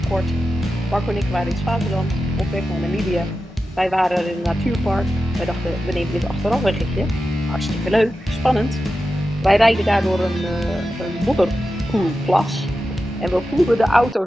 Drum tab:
HH |o---o---o---o---|o---o---o---o---|o---o---o---o---|o---o---o---o---|
SD |----o------oo---|----o------oo---|--o-o------oo---|----o------oo---|
BD |o-------o-o---o-|o-------o-----o-|o-------o-o---o-|o-------o-------|

HH |o-o-o-o-o-o-o-o-|o-o-o-o-o-o-o-o-|
SD |----o-------o---|----o-------o--o|
BD |o-------o-----o-|o-----o-o-o---o-|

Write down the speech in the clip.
kort. Marco en ik waren in Swaziland, op weg naar Namibië. Wij waren in een natuurpark. Wij dachten, we nemen dit achteraf weggetje. Hartstikke leuk, spannend. Wij rijden daardoor een, eh een modderpoelplas. En we voelden de auto